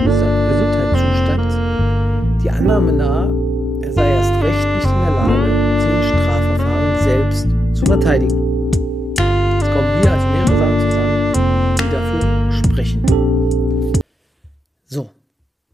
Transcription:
0.00 tine electric piano A#3 D4
0.05 fingered electric bass G1, tenor saxophone D4, tine electric piano F4 A4
0.92 fingered electric bass F1, tenor saxophone C4
1.38 tenor saxophone A#3
1.79 fingered electric bass G1
2.22 fingered electric bass A1
2.61 tine electric piano C4 D4
2.66 fingered electric bass A#1, tine electric piano G4 A4
3.96 fingered electric bass G1, tenor saxophone F4
4.42 tenor saxophone D4
4.84 fingered electric bass F#1, tenor saxophone C4
5.21 tine electric piano A3 D4
5.26 fingered electric bass G1, tine electric piano A#3 F4 A4, tenor saxophone D4
6.14 fingered electric bass F1
6.59 tenor saxophone D4
7.01 fingered electric bass G1
7.44 fingered electric bass A1
7.82 tine electric piano C4 D4, kick, closed hi-hat
7.87 fingered electric bass A#1, tine electric piano G4 A4
8.30 closed hi-hat
8.73 kick, closed hi-hat
9.16 fingered electric bass G1, tenor saxophone F4, finger snap, closed hi-hat
9.60 tenor saxophone D4, closed hi-hat
10.03 fingered electric bass F#1, tenor saxophone C4, kick, closed hi-hat
10.44 fingered electric bass G1, tine electric piano A#3 D4, kick, closed hi-hat
10.49 tenor saxophone D4, tine electric piano F4 A4
10.91 closed hi-hat
11.34 fingered electric bass F1, tenor saxophone C4, closed hi-hat
11.77 tenor saxophone A#3, finger snap, closed hi-hat
12.21 fingered electric bass G1, closed hi-hat
12.64 fingered electric bass A1, kick, closed hi-hat
13.04 tine electric piano C4 C#4, kick, closed hi-hat
13.09 fingered electric bass A#1, tine electric piano G4 A4
13.13 tine electric piano D4
13.51 closed hi-hat
13.94 kick, closed hi-hat

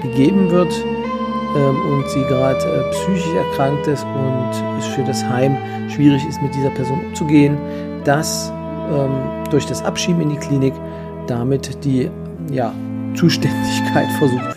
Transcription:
0.06 cello D2, viola A#3, violin A#4 A#5
0.56 viola A#3
1.03 cello D2, violin C5 C6
1.52 viola A#3
1.99 cello E2, violin D5 D6
2.03 viola G#3
2.51 viola G#3
2.94 cello E2, violin B4 B5
3.48 viola G#3
3.95 cello A2, viola A3, violin E4 E5
4.46 viola A3
4.92 cello A2, violin G4 G5
5.43 viola A3
5.92 cello F2, viola A3, violin A4 A5
6.44 viola A3
6.96 cello F2
7.47 viola A3, violin D4 D5
8.02 viola A3, violin E4 E5
8.06 cello E2
8.62 viola A3
9.17 cello E2
9.71 viola A3
10.26 cello E2, viola G#3
10.79 viola G#3
11.35 cello E2
11.88 viola G#3
12.43 cello A2, viola C4
13.43 violin A5 A6
14.40 viola D4, violin E5 E6
14.44 cello B2

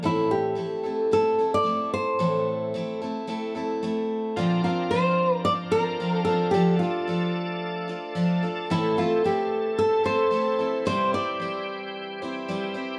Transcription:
0.03 steel-string acoustic guitar A2 E3 A3 C4 E4 A4, nylon-string guitar E4
0.31 nylon-string guitar G4
0.55 steel-string acoustic guitar A3 C4 E4 A4
0.83 steel-string acoustic guitar A3 C4 E4 A4
1.11 steel-string acoustic guitar A3 C4 E4 A4, nylon-string guitar A4
1.39 steel-string acoustic guitar A3 C4 E4 A4
1.54 nylon-string guitar D5
1.64 steel-string acoustic guitar A3 C4 E4 A4
1.94 nylon-string guitar C5
2.19 steel-string acoustic guitar A2 E3 A3 C4 E4 A4
2.74 steel-string acoustic guitar A3 C4 E4 A4
3.02 steel-string acoustic guitar A3 C4 E4 A4
3.27 steel-string acoustic guitar A3 C4 E4 A4
3.55 steel-string acoustic guitar A3 C4 E4 A4
3.83 steel-string acoustic guitar A3 C4 E4 A4
4.36 steel-string acoustic guitar A#2 D3 F3 C4 D4 A#4, tonewheel organ F3 C4 D4 A#4, nylon-string guitar F4
4.64 steel-string acoustic guitar F3 C4 D4 A#4, nylon-string guitar F4
4.91 steel-string acoustic guitar F3 C4 D4 A#4, nylon-string guitar C5
5.45 nylon-string guitar D5
5.72 steel-string acoustic guitar F3 C4 D4 A#4, nylon-string guitar A#4
6.00 steel-string acoustic guitar F3 C4 D4 A#4
6.13 nylon-string guitar A4
6.25 steel-string acoustic guitar C4 D4 A#4, nylon-string guitar A4
6.29 steel-string acoustic guitar F3
6.51 steel-string acoustic guitar D3 F3 D4 F4, tonewheel organ A3 A4, nylon-string guitar G4
6.55 steel-string acoustic guitar A4
6.79 steel-string acoustic guitar D4 F4 A4, nylon-string guitar F4
7.08 steel-string acoustic guitar F3 D4 F4 A4
7.88 steel-string acoustic guitar D4 F4 A4
8.15 steel-string acoustic guitar F3 D4 F4 A4
8.43 steel-string acoustic guitar D4 F4 A4
8.70 steel-string acoustic guitar A2 E3 A3 C4 E4 A4, tonewheel organ E3 C4, nylon-string guitar E4
8.97 steel-string acoustic guitar A3 C4 E4 A4, nylon-string guitar F4
9.24 steel-string acoustic guitar A3 C4 E4 A4, nylon-string guitar G4
9.79 nylon-string guitar A4
10.04 steel-string acoustic guitar A3 C4 E4 A4, nylon-string guitar C5
10.31 steel-string acoustic guitar A3 C4 E4 A4
10.59 steel-string acoustic guitar A3 C4 E4 A4
10.85 steel-string acoustic guitar C3 G3 C4 E4 C5, tonewheel organ G3 G4, nylon-string guitar C5
11.13 steel-string acoustic guitar C4 E4 C5, nylon-string guitar D5
11.40 steel-string acoustic guitar G3 C4 E4 C5
12.22 steel-string acoustic guitar C4 E4 C5
12.48 steel-string acoustic guitar G3 C4 E4 C5
12.74 steel-string acoustic guitar C4 E4 C5

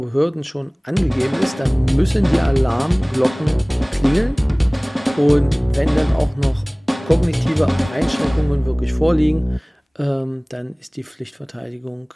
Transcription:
0.97 analog synth bass B1, kick, closed hi-hat
1.10 snare
1.20 snare, closed hi-hat
1.33 snare
1.42 snare, closed hi-hat
1.65 analog synth bass B1, kick, closed hi-hat
1.88 kick, closed hi-hat
2.10 closed hi-hat
2.23 snare
2.33 snare, closed hi-hat
2.45 kick
2.56 analog synth bass A1, kick, closed hi-hat
2.69 snare
2.79 snare, closed hi-hat
2.91 kick, closed hi-hat
3.02 snare
3.14 snare, closed hi-hat
3.24 snare, closed hi-hat
3.47 analog synth bass B1, kick, closed hi-hat
3.59 closed hi-hat
3.69 analog synth bass B1, closed hi-hat
3.81 snare
3.92 analog synth bass F#1, closed hi-hat
4.04 snare
4.14 closed hi-hat
4.37 analog synth bass D2, kick, closed hi-hat
4.50 kick
4.60 analog synth bass B1, kick, closed hi-hat
4.73 snare
4.83 snare, closed hi-hat
4.95 snare
5.05 snare, closed hi-hat
5.29 analog synth bass B1, kick, closed hi-hat
5.52 kick, closed hi-hat
5.74 closed hi-hat
5.86 snare
5.97 snare, closed hi-hat
6.09 kick
6.19 analog synth bass A1, closed hi-hat
6.43 kick, closed hi-hat
6.66 closed hi-hat
6.88 snare, closed hi-hat
7.11 analog synth bass B1, kick, closed hi-hat
7.23 closed hi-hat
7.33 analog synth bass B1, closed hi-hat
7.45 snare
7.56 analog synth bass F#1, closed hi-hat
7.68 snare
7.79 analog synth bass F#1, snare, closed hi-hat
8.01 analog synth bass A1, snare, closed hi-hat
8.07 snare, closed hi-hat
8.13 snare, closed hi-hat
8.19 snare, closed hi-hat
8.24 analog synth bass B1, kick, snare

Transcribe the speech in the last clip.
Behörden schon angegeben ist, dann müssen die Alarmglocken klingeln. Und wenn dann auch noch kognitive Einschränkungen wirklich vorliegen, ähm, dann ist die Pflichtverteidigung